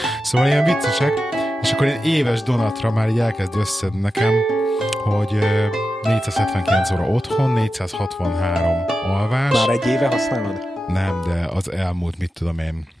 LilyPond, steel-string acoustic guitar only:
\new Staff \with { instrumentName = "Steel-string acoustic guitar" } { \time 12/8 \key a \mixolydian \tempo 4. = 63 << { r8 g'8 cis'4 cis'8 cis'4 g'8 cis'4 g'8 cis''8 | r8 g'8 cis'4 g'8 g'4 g'8 cis'4 g'8 a'8 | r8 gis'8 d'4 gis'4. d'8 d'4 gis'8 b'8 | } \\ { a,4 r8 a,4 r8 a,4 r8 a,4 r8 | a,4 r8 a,4 r8 a,4 r8 a,4 r8 | e4 r8 e4 r8 e4 r8 e4 r8 | } >> }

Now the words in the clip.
Szóval ilyen viccesek, és akkor ilyen éves donatra már így elkezdi összedni nekem, hogy 479 óra otthon, 463 alvás. Már egy éve használod? Nem, de az elmúlt, mit tudom én.